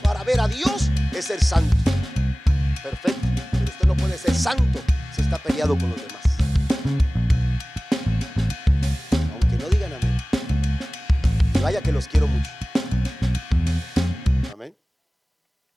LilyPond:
<<
  \new Staff \with { instrumentName = "Picked electric bass" } { \clef bass \time 4/4 \key b \mixolydian \tempo 4 = 99 r8 b,,16 r8 cis,8 r8. a,,8 fis,,16 r16 bis,,16 r16 | cis,8 r8. b,,16 r16 b,,16 r16 cis,8 r16 e,16 r16 bis,,16 r16 | r8 cis,16 r8 eis,8 r8. cis,8 r16 cis16 r16 ais,,16 | b,,8 r8. a,,16 r16 a,,16 r16 cis,8 r16 dis,16 r16 ais,,16 r16 |
r8 b,,16 r8 cis,8 r8. a,,8 fis,,16 r16 bis,,16 r16 | cis,8 r8. b,,16 r16 b,,16 r16 e,8 r16 eis,16 r16 bis,,16 r16 | }
  \new DrumStaff \with { instrumentName = "Drums" } \drummode { \time 4/4 <bd rb>8 rb16 rb16 <rb sn>16 rb16 rb16 sn16 rb16 bd16 <hho bd rb sn>16 bd16 <hhp rb sn>16 sn16 rb8 | <bd rb>8 rb8 <rb sn>16 rb16 <rb sn>16 sn16 rb16 bd16 <hho rb sn>8 <hhp rb sn>8 <bd rb>16 sn16 | <bd rb>8 rb16 rb16 <rb sn>16 rb16 rb16 sn16 rb16 bd16 <hho bd rb sn>16 bd16 <hhp rb sn>16 sn16 <bd rb>8 | <bd rb>8 rb16 rb16 <rb sn>8 <rb sn>16 sn16 rb16 bd16 <hho rb sn>8 <hhp rb sn>8 <bd rb>16 sn16 |
<bd rb>8 rb16 rb16 <rb sn>16 rb16 rb16 sn16 rb16 bd16 <hho bd rb sn>16 bd16 <hhp rb sn>8 rb8 | <bd rb>8 rb16 rb16 <rb sn>16 rb16 <rb sn>16 sn16 rb16 bd16 <hho rb sn>8 <hhp rb sn>8 <bd rb>16 sn16 | }
>>